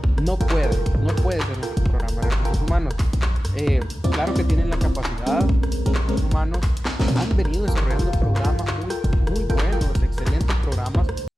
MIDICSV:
0, 0, Header, 1, 5, 480
1, 0, Start_track
1, 0, Key_signature, -2, "minor"
1, 0, Tempo, 454545
1, 40, Time_signature, 4, 2, 24, 8
1, 11910, End_track
2, 0, Start_track
2, 0, Title_t, "Harp"
2, 0, Program_c, 0, 46
2, 7720, Note_on_c, 0, 70, 96
2, 8110, Note_on_c, 0, 67, 91
2, 8440, Note_on_c, 0, 65, 92
2, 8824, Note_off_c, 0, 65, 0
2, 8828, Note_on_c, 0, 65, 94
2, 9960, Note_off_c, 0, 70, 0
2, 10267, Note_on_c, 0, 70, 93
2, 10596, Note_off_c, 0, 67, 0
2, 10743, Note_off_c, 0, 70, 0
2, 10747, Note_on_c, 0, 70, 96
2, 11492, Note_off_c, 0, 65, 0
2, 11558, Note_on_c, 0, 72, 99
2, 11910, Note_off_c, 0, 70, 0
2, 11910, Note_off_c, 0, 72, 0
2, 11910, End_track
3, 0, Start_track
3, 0, Title_t, "FM electric piano"
3, 0, Program_c, 1, 5
3, 428, Note_on_c, 1, 70, 82
3, 429, Note_on_c, 1, 65, 90
3, 429, Note_on_c, 1, 69, 81
3, 429, Note_on_c, 1, 79, 98
3, 499, Note_off_c, 1, 65, 0
3, 499, Note_off_c, 1, 69, 0
3, 499, Note_off_c, 1, 70, 0
3, 499, Note_off_c, 1, 79, 0
3, 668, Note_on_c, 1, 65, 87
3, 668, Note_on_c, 1, 69, 81
3, 668, Note_on_c, 1, 70, 82
3, 668, Note_on_c, 1, 79, 99
3, 1218, Note_off_c, 1, 65, 0
3, 1218, Note_off_c, 1, 69, 0
3, 1218, Note_off_c, 1, 70, 0
3, 1218, Note_off_c, 1, 79, 0
3, 1238, Note_on_c, 1, 65, 79
3, 1238, Note_on_c, 1, 79, 88
3, 1239, Note_on_c, 1, 69, 74
3, 1239, Note_on_c, 1, 70, 73
3, 1354, Note_off_c, 1, 65, 0
3, 1354, Note_off_c, 1, 79, 0
3, 1355, Note_off_c, 1, 69, 0
3, 1355, Note_off_c, 1, 70, 0
3, 1719, Note_on_c, 1, 65, 82
3, 1719, Note_on_c, 1, 69, 72
3, 1720, Note_on_c, 1, 70, 73
3, 1720, Note_on_c, 1, 79, 88
3, 2313, Note_off_c, 1, 65, 0
3, 2313, Note_off_c, 1, 69, 0
3, 2313, Note_off_c, 1, 70, 0
3, 2313, Note_off_c, 1, 79, 0
3, 2348, Note_on_c, 1, 65, 92
3, 2348, Note_on_c, 1, 69, 89
3, 2348, Note_on_c, 1, 70, 84
3, 2348, Note_on_c, 1, 79, 105
3, 2419, Note_off_c, 1, 65, 0
3, 2419, Note_off_c, 1, 69, 0
3, 2419, Note_off_c, 1, 70, 0
3, 2419, Note_off_c, 1, 79, 0
3, 2589, Note_on_c, 1, 65, 93
3, 2589, Note_on_c, 1, 79, 100
3, 2590, Note_on_c, 1, 69, 83
3, 2590, Note_on_c, 1, 70, 86
3, 2659, Note_off_c, 1, 65, 0
3, 2659, Note_off_c, 1, 79, 0
3, 2660, Note_off_c, 1, 69, 0
3, 2660, Note_off_c, 1, 70, 0
3, 4269, Note_on_c, 1, 60, 89
3, 4269, Note_on_c, 1, 64, 84
3, 4269, Note_on_c, 1, 65, 85
3, 4269, Note_on_c, 1, 74, 100
3, 4339, Note_off_c, 1, 60, 0
3, 4339, Note_off_c, 1, 64, 0
3, 4339, Note_off_c, 1, 65, 0
3, 4339, Note_off_c, 1, 74, 0
3, 4509, Note_on_c, 1, 60, 90
3, 4509, Note_on_c, 1, 64, 82
3, 4509, Note_on_c, 1, 65, 84
3, 4509, Note_on_c, 1, 74, 102
3, 5058, Note_off_c, 1, 60, 0
3, 5058, Note_off_c, 1, 64, 0
3, 5058, Note_off_c, 1, 65, 0
3, 5058, Note_off_c, 1, 74, 0
3, 5080, Note_on_c, 1, 60, 81
3, 5080, Note_on_c, 1, 64, 72
3, 5080, Note_on_c, 1, 65, 72
3, 5080, Note_on_c, 1, 74, 86
3, 5195, Note_off_c, 1, 60, 0
3, 5195, Note_off_c, 1, 64, 0
3, 5195, Note_off_c, 1, 65, 0
3, 5195, Note_off_c, 1, 74, 0
3, 5559, Note_on_c, 1, 56, 79
3, 5559, Note_on_c, 1, 60, 73
3, 5559, Note_on_c, 1, 61, 73
3, 5559, Note_on_c, 1, 70, 91
3, 6152, Note_off_c, 1, 56, 0
3, 6152, Note_off_c, 1, 60, 0
3, 6153, Note_off_c, 1, 61, 0
3, 6153, Note_off_c, 1, 70, 0
3, 6188, Note_on_c, 1, 56, 96
3, 6188, Note_on_c, 1, 60, 87
3, 6188, Note_on_c, 1, 61, 84
3, 6188, Note_on_c, 1, 70, 107
3, 6259, Note_off_c, 1, 56, 0
3, 6259, Note_off_c, 1, 60, 0
3, 6259, Note_off_c, 1, 61, 0
3, 6259, Note_off_c, 1, 70, 0
3, 6427, Note_on_c, 1, 56, 90
3, 6427, Note_on_c, 1, 60, 81
3, 6427, Note_on_c, 1, 61, 84
3, 6427, Note_on_c, 1, 70, 103
3, 6498, Note_off_c, 1, 60, 0
3, 6498, Note_off_c, 1, 61, 0
3, 6499, Note_off_c, 1, 56, 0
3, 6499, Note_off_c, 1, 70, 0
3, 7388, Note_on_c, 1, 56, 94
3, 7388, Note_on_c, 1, 60, 88
3, 7388, Note_on_c, 1, 61, 83
3, 7388, Note_on_c, 1, 70, 105
3, 7515, Note_off_c, 1, 56, 0
3, 7515, Note_off_c, 1, 60, 0
3, 7515, Note_off_c, 1, 61, 0
3, 7515, Note_off_c, 1, 70, 0
3, 8108, Note_on_c, 1, 65, 90
3, 8108, Note_on_c, 1, 69, 84
3, 8108, Note_on_c, 1, 70, 85
3, 8108, Note_on_c, 1, 79, 97
3, 8179, Note_off_c, 1, 65, 0
3, 8179, Note_off_c, 1, 69, 0
3, 8179, Note_off_c, 1, 70, 0
3, 8179, Note_off_c, 1, 79, 0
3, 8347, Note_on_c, 1, 65, 89
3, 8347, Note_on_c, 1, 69, 86
3, 8347, Note_on_c, 1, 70, 84
3, 8347, Note_on_c, 1, 79, 97
3, 8897, Note_off_c, 1, 65, 0
3, 8897, Note_off_c, 1, 69, 0
3, 8897, Note_off_c, 1, 70, 0
3, 8897, Note_off_c, 1, 79, 0
3, 8919, Note_on_c, 1, 65, 77
3, 8919, Note_on_c, 1, 70, 69
3, 8920, Note_on_c, 1, 69, 72
3, 8920, Note_on_c, 1, 79, 88
3, 9035, Note_off_c, 1, 65, 0
3, 9035, Note_off_c, 1, 69, 0
3, 9035, Note_off_c, 1, 70, 0
3, 9035, Note_off_c, 1, 79, 0
3, 9399, Note_on_c, 1, 65, 80
3, 9399, Note_on_c, 1, 69, 74
3, 9399, Note_on_c, 1, 70, 75
3, 9399, Note_on_c, 1, 79, 89
3, 9992, Note_off_c, 1, 65, 0
3, 9992, Note_off_c, 1, 69, 0
3, 9992, Note_off_c, 1, 70, 0
3, 9992, Note_off_c, 1, 79, 0
3, 10029, Note_on_c, 1, 65, 98
3, 10029, Note_on_c, 1, 69, 84
3, 10029, Note_on_c, 1, 70, 89
3, 10029, Note_on_c, 1, 79, 102
3, 10099, Note_off_c, 1, 65, 0
3, 10099, Note_off_c, 1, 69, 0
3, 10099, Note_off_c, 1, 70, 0
3, 10099, Note_off_c, 1, 79, 0
3, 10268, Note_on_c, 1, 65, 95
3, 10268, Note_on_c, 1, 69, 82
3, 10268, Note_on_c, 1, 70, 83
3, 10268, Note_on_c, 1, 79, 103
3, 10339, Note_off_c, 1, 65, 0
3, 10339, Note_off_c, 1, 69, 0
3, 10339, Note_off_c, 1, 70, 0
3, 10339, Note_off_c, 1, 79, 0
3, 11910, End_track
4, 0, Start_track
4, 0, Title_t, "808-style bass"
4, 0, Program_c, 2, 38
4, 39, Note_on_c, 2, 31, 100
4, 388, Note_off_c, 2, 31, 0
4, 428, Note_on_c, 2, 31, 92
4, 735, Note_off_c, 2, 31, 0
4, 759, Note_on_c, 2, 29, 88
4, 969, Note_off_c, 2, 29, 0
4, 999, Note_on_c, 2, 43, 101
4, 1695, Note_off_c, 2, 43, 0
4, 1868, Note_on_c, 2, 29, 95
4, 2308, Note_off_c, 2, 29, 0
4, 2348, Note_on_c, 2, 31, 89
4, 2655, Note_off_c, 2, 31, 0
4, 2679, Note_on_c, 2, 29, 86
4, 3159, Note_on_c, 2, 31, 89
4, 3175, Note_off_c, 2, 29, 0
4, 3283, Note_off_c, 2, 31, 0
4, 3308, Note_on_c, 2, 34, 93
4, 3639, Note_on_c, 2, 43, 94
4, 3655, Note_off_c, 2, 34, 0
4, 3849, Note_off_c, 2, 43, 0
4, 3879, Note_on_c, 2, 38, 98
4, 4228, Note_off_c, 2, 38, 0
4, 4268, Note_on_c, 2, 38, 92
4, 4575, Note_off_c, 2, 38, 0
4, 4599, Note_on_c, 2, 36, 83
4, 4809, Note_off_c, 2, 36, 0
4, 4839, Note_on_c, 2, 26, 103
4, 5535, Note_off_c, 2, 26, 0
4, 5707, Note_on_c, 2, 34, 98
4, 6147, Note_off_c, 2, 34, 0
4, 6186, Note_on_c, 2, 34, 91
4, 6494, Note_off_c, 2, 34, 0
4, 6518, Note_on_c, 2, 32, 86
4, 6999, Note_on_c, 2, 34, 108
4, 7014, Note_off_c, 2, 32, 0
4, 7348, Note_off_c, 2, 34, 0
4, 7386, Note_on_c, 2, 34, 90
4, 7463, Note_off_c, 2, 34, 0
4, 7478, Note_on_c, 2, 46, 97
4, 7602, Note_off_c, 2, 46, 0
4, 7718, Note_on_c, 2, 31, 96
4, 8068, Note_off_c, 2, 31, 0
4, 8107, Note_on_c, 2, 31, 92
4, 8415, Note_off_c, 2, 31, 0
4, 8439, Note_on_c, 2, 29, 85
4, 8648, Note_off_c, 2, 29, 0
4, 8678, Note_on_c, 2, 43, 104
4, 9374, Note_off_c, 2, 43, 0
4, 9547, Note_on_c, 2, 29, 99
4, 9988, Note_off_c, 2, 29, 0
4, 10027, Note_on_c, 2, 31, 93
4, 10334, Note_off_c, 2, 31, 0
4, 10359, Note_on_c, 2, 29, 85
4, 10839, Note_on_c, 2, 31, 83
4, 10855, Note_off_c, 2, 29, 0
4, 10963, Note_off_c, 2, 31, 0
4, 10987, Note_on_c, 2, 34, 96
4, 11319, Note_on_c, 2, 43, 93
4, 11335, Note_off_c, 2, 34, 0
4, 11528, Note_off_c, 2, 43, 0
4, 11559, Note_on_c, 2, 38, 99
4, 11908, Note_off_c, 2, 38, 0
4, 11910, End_track
5, 0, Start_track
5, 0, Title_t, "Drums"
5, 39, Note_on_c, 9, 36, 121
5, 145, Note_off_c, 9, 36, 0
5, 189, Note_on_c, 9, 37, 69
5, 189, Note_on_c, 9, 42, 39
5, 280, Note_on_c, 9, 46, 101
5, 295, Note_off_c, 9, 37, 0
5, 295, Note_off_c, 9, 42, 0
5, 386, Note_off_c, 9, 46, 0
5, 429, Note_on_c, 9, 42, 67
5, 521, Note_on_c, 9, 39, 122
5, 535, Note_off_c, 9, 42, 0
5, 627, Note_off_c, 9, 39, 0
5, 670, Note_on_c, 9, 42, 50
5, 761, Note_on_c, 9, 46, 99
5, 775, Note_off_c, 9, 42, 0
5, 866, Note_off_c, 9, 46, 0
5, 909, Note_on_c, 9, 36, 102
5, 910, Note_on_c, 9, 42, 62
5, 1014, Note_off_c, 9, 36, 0
5, 1016, Note_off_c, 9, 42, 0
5, 1150, Note_on_c, 9, 37, 64
5, 1150, Note_on_c, 9, 39, 58
5, 1150, Note_on_c, 9, 42, 54
5, 1240, Note_on_c, 9, 36, 98
5, 1241, Note_on_c, 9, 46, 96
5, 1256, Note_off_c, 9, 37, 0
5, 1256, Note_off_c, 9, 39, 0
5, 1256, Note_off_c, 9, 42, 0
5, 1346, Note_off_c, 9, 36, 0
5, 1347, Note_off_c, 9, 46, 0
5, 1389, Note_on_c, 9, 42, 69
5, 1480, Note_on_c, 9, 39, 113
5, 1495, Note_off_c, 9, 42, 0
5, 1585, Note_off_c, 9, 39, 0
5, 1629, Note_on_c, 9, 42, 37
5, 1720, Note_on_c, 9, 37, 49
5, 1720, Note_on_c, 9, 46, 96
5, 1735, Note_off_c, 9, 42, 0
5, 1825, Note_off_c, 9, 37, 0
5, 1825, Note_off_c, 9, 46, 0
5, 1869, Note_on_c, 9, 42, 67
5, 1960, Note_on_c, 9, 36, 111
5, 1975, Note_off_c, 9, 42, 0
5, 2065, Note_off_c, 9, 36, 0
5, 2110, Note_on_c, 9, 37, 65
5, 2110, Note_on_c, 9, 42, 39
5, 2201, Note_on_c, 9, 46, 102
5, 2216, Note_off_c, 9, 37, 0
5, 2216, Note_off_c, 9, 42, 0
5, 2307, Note_off_c, 9, 46, 0
5, 2350, Note_on_c, 9, 42, 70
5, 2440, Note_on_c, 9, 39, 116
5, 2455, Note_off_c, 9, 42, 0
5, 2546, Note_off_c, 9, 39, 0
5, 2589, Note_on_c, 9, 42, 53
5, 2680, Note_on_c, 9, 46, 102
5, 2695, Note_off_c, 9, 42, 0
5, 2786, Note_off_c, 9, 46, 0
5, 2829, Note_on_c, 9, 36, 98
5, 2829, Note_on_c, 9, 42, 65
5, 2934, Note_off_c, 9, 36, 0
5, 2935, Note_off_c, 9, 42, 0
5, 3069, Note_on_c, 9, 37, 63
5, 3069, Note_on_c, 9, 42, 54
5, 3160, Note_on_c, 9, 36, 96
5, 3160, Note_on_c, 9, 39, 56
5, 3160, Note_on_c, 9, 46, 102
5, 3175, Note_off_c, 9, 37, 0
5, 3175, Note_off_c, 9, 42, 0
5, 3265, Note_off_c, 9, 36, 0
5, 3266, Note_off_c, 9, 39, 0
5, 3266, Note_off_c, 9, 46, 0
5, 3309, Note_on_c, 9, 42, 70
5, 3400, Note_on_c, 9, 39, 108
5, 3414, Note_off_c, 9, 42, 0
5, 3506, Note_off_c, 9, 39, 0
5, 3549, Note_on_c, 9, 42, 37
5, 3640, Note_on_c, 9, 37, 48
5, 3640, Note_on_c, 9, 46, 104
5, 3655, Note_off_c, 9, 42, 0
5, 3746, Note_off_c, 9, 37, 0
5, 3746, Note_off_c, 9, 46, 0
5, 3789, Note_on_c, 9, 42, 68
5, 3880, Note_on_c, 9, 36, 115
5, 3895, Note_off_c, 9, 42, 0
5, 3985, Note_off_c, 9, 36, 0
5, 4029, Note_on_c, 9, 37, 68
5, 4029, Note_on_c, 9, 42, 39
5, 4120, Note_on_c, 9, 46, 107
5, 4135, Note_off_c, 9, 37, 0
5, 4135, Note_off_c, 9, 42, 0
5, 4226, Note_off_c, 9, 46, 0
5, 4269, Note_on_c, 9, 42, 70
5, 4361, Note_on_c, 9, 39, 114
5, 4375, Note_off_c, 9, 42, 0
5, 4466, Note_off_c, 9, 39, 0
5, 4509, Note_on_c, 9, 42, 54
5, 4600, Note_on_c, 9, 46, 107
5, 4615, Note_off_c, 9, 42, 0
5, 4706, Note_off_c, 9, 46, 0
5, 4749, Note_on_c, 9, 36, 99
5, 4750, Note_on_c, 9, 42, 69
5, 4855, Note_off_c, 9, 36, 0
5, 4855, Note_off_c, 9, 42, 0
5, 4990, Note_on_c, 9, 37, 65
5, 4990, Note_on_c, 9, 39, 56
5, 4990, Note_on_c, 9, 42, 56
5, 5080, Note_on_c, 9, 36, 92
5, 5081, Note_on_c, 9, 46, 101
5, 5095, Note_off_c, 9, 37, 0
5, 5095, Note_off_c, 9, 39, 0
5, 5095, Note_off_c, 9, 42, 0
5, 5185, Note_off_c, 9, 36, 0
5, 5186, Note_off_c, 9, 46, 0
5, 5230, Note_on_c, 9, 42, 73
5, 5320, Note_on_c, 9, 39, 109
5, 5335, Note_off_c, 9, 42, 0
5, 5426, Note_off_c, 9, 39, 0
5, 5469, Note_on_c, 9, 42, 39
5, 5561, Note_on_c, 9, 37, 48
5, 5561, Note_on_c, 9, 46, 106
5, 5575, Note_off_c, 9, 42, 0
5, 5666, Note_off_c, 9, 37, 0
5, 5666, Note_off_c, 9, 46, 0
5, 5709, Note_on_c, 9, 42, 68
5, 5799, Note_on_c, 9, 36, 115
5, 5815, Note_off_c, 9, 42, 0
5, 5905, Note_off_c, 9, 36, 0
5, 5949, Note_on_c, 9, 37, 68
5, 5949, Note_on_c, 9, 42, 40
5, 6040, Note_on_c, 9, 46, 112
5, 6054, Note_off_c, 9, 37, 0
5, 6054, Note_off_c, 9, 42, 0
5, 6145, Note_off_c, 9, 46, 0
5, 6189, Note_on_c, 9, 42, 68
5, 6279, Note_on_c, 9, 39, 118
5, 6294, Note_off_c, 9, 42, 0
5, 6385, Note_off_c, 9, 39, 0
5, 6428, Note_on_c, 9, 42, 54
5, 6519, Note_on_c, 9, 46, 108
5, 6534, Note_off_c, 9, 42, 0
5, 6624, Note_off_c, 9, 46, 0
5, 6667, Note_on_c, 9, 42, 62
5, 6668, Note_on_c, 9, 36, 102
5, 6773, Note_off_c, 9, 42, 0
5, 6774, Note_off_c, 9, 36, 0
5, 6908, Note_on_c, 9, 37, 70
5, 6908, Note_on_c, 9, 42, 55
5, 6999, Note_on_c, 9, 36, 94
5, 6999, Note_on_c, 9, 39, 56
5, 6999, Note_on_c, 9, 46, 106
5, 7014, Note_off_c, 9, 37, 0
5, 7014, Note_off_c, 9, 42, 0
5, 7104, Note_off_c, 9, 39, 0
5, 7104, Note_off_c, 9, 46, 0
5, 7105, Note_off_c, 9, 36, 0
5, 7147, Note_on_c, 9, 42, 73
5, 7238, Note_on_c, 9, 38, 64
5, 7238, Note_on_c, 9, 39, 108
5, 7253, Note_off_c, 9, 42, 0
5, 7343, Note_off_c, 9, 38, 0
5, 7343, Note_off_c, 9, 39, 0
5, 7387, Note_on_c, 9, 42, 38
5, 7399, Note_on_c, 9, 38, 80
5, 7478, Note_on_c, 9, 46, 111
5, 7493, Note_off_c, 9, 42, 0
5, 7504, Note_off_c, 9, 38, 0
5, 7558, Note_on_c, 9, 38, 91
5, 7584, Note_off_c, 9, 46, 0
5, 7628, Note_on_c, 9, 42, 66
5, 7664, Note_off_c, 9, 38, 0
5, 7719, Note_on_c, 9, 36, 123
5, 7733, Note_off_c, 9, 42, 0
5, 7825, Note_off_c, 9, 36, 0
5, 7868, Note_on_c, 9, 37, 72
5, 7868, Note_on_c, 9, 42, 38
5, 7959, Note_on_c, 9, 46, 110
5, 7974, Note_off_c, 9, 37, 0
5, 7974, Note_off_c, 9, 42, 0
5, 8064, Note_off_c, 9, 46, 0
5, 8109, Note_on_c, 9, 42, 66
5, 8200, Note_on_c, 9, 39, 122
5, 8214, Note_off_c, 9, 42, 0
5, 8305, Note_off_c, 9, 39, 0
5, 8349, Note_on_c, 9, 42, 51
5, 8440, Note_on_c, 9, 46, 105
5, 8454, Note_off_c, 9, 42, 0
5, 8545, Note_off_c, 9, 46, 0
5, 8588, Note_on_c, 9, 36, 103
5, 8589, Note_on_c, 9, 42, 64
5, 8693, Note_off_c, 9, 36, 0
5, 8694, Note_off_c, 9, 42, 0
5, 8829, Note_on_c, 9, 37, 72
5, 8829, Note_on_c, 9, 39, 61
5, 8829, Note_on_c, 9, 42, 52
5, 8919, Note_on_c, 9, 36, 102
5, 8920, Note_on_c, 9, 46, 105
5, 8935, Note_off_c, 9, 37, 0
5, 8935, Note_off_c, 9, 39, 0
5, 8935, Note_off_c, 9, 42, 0
5, 9025, Note_off_c, 9, 36, 0
5, 9026, Note_off_c, 9, 46, 0
5, 9069, Note_on_c, 9, 42, 68
5, 9159, Note_on_c, 9, 39, 113
5, 9175, Note_off_c, 9, 42, 0
5, 9265, Note_off_c, 9, 39, 0
5, 9309, Note_on_c, 9, 42, 37
5, 9401, Note_on_c, 9, 37, 52
5, 9401, Note_on_c, 9, 46, 105
5, 9415, Note_off_c, 9, 42, 0
5, 9507, Note_off_c, 9, 37, 0
5, 9507, Note_off_c, 9, 46, 0
5, 9550, Note_on_c, 9, 42, 64
5, 9639, Note_on_c, 9, 36, 127
5, 9656, Note_off_c, 9, 42, 0
5, 9745, Note_off_c, 9, 36, 0
5, 9791, Note_on_c, 9, 37, 73
5, 9791, Note_on_c, 9, 42, 36
5, 9881, Note_on_c, 9, 46, 108
5, 9896, Note_off_c, 9, 37, 0
5, 9896, Note_off_c, 9, 42, 0
5, 9986, Note_off_c, 9, 46, 0
5, 10029, Note_on_c, 9, 42, 66
5, 10121, Note_on_c, 9, 39, 124
5, 10135, Note_off_c, 9, 42, 0
5, 10226, Note_off_c, 9, 39, 0
5, 10270, Note_on_c, 9, 42, 49
5, 10361, Note_on_c, 9, 46, 107
5, 10376, Note_off_c, 9, 42, 0
5, 10466, Note_off_c, 9, 46, 0
5, 10508, Note_on_c, 9, 36, 109
5, 10510, Note_on_c, 9, 42, 63
5, 10614, Note_off_c, 9, 36, 0
5, 10615, Note_off_c, 9, 42, 0
5, 10750, Note_on_c, 9, 37, 72
5, 10750, Note_on_c, 9, 42, 50
5, 10840, Note_on_c, 9, 36, 105
5, 10840, Note_on_c, 9, 39, 62
5, 10840, Note_on_c, 9, 46, 106
5, 10855, Note_off_c, 9, 37, 0
5, 10855, Note_off_c, 9, 42, 0
5, 10945, Note_off_c, 9, 36, 0
5, 10946, Note_off_c, 9, 39, 0
5, 10946, Note_off_c, 9, 46, 0
5, 10990, Note_on_c, 9, 42, 66
5, 11080, Note_on_c, 9, 39, 117
5, 11095, Note_off_c, 9, 42, 0
5, 11186, Note_off_c, 9, 39, 0
5, 11230, Note_on_c, 9, 42, 36
5, 11321, Note_on_c, 9, 37, 52
5, 11321, Note_on_c, 9, 46, 106
5, 11335, Note_off_c, 9, 42, 0
5, 11426, Note_off_c, 9, 37, 0
5, 11426, Note_off_c, 9, 46, 0
5, 11469, Note_on_c, 9, 42, 61
5, 11560, Note_on_c, 9, 36, 127
5, 11575, Note_off_c, 9, 42, 0
5, 11665, Note_off_c, 9, 36, 0
5, 11710, Note_on_c, 9, 37, 73
5, 11710, Note_on_c, 9, 42, 35
5, 11800, Note_on_c, 9, 46, 105
5, 11815, Note_off_c, 9, 37, 0
5, 11815, Note_off_c, 9, 42, 0
5, 11906, Note_off_c, 9, 46, 0
5, 11910, End_track
0, 0, End_of_file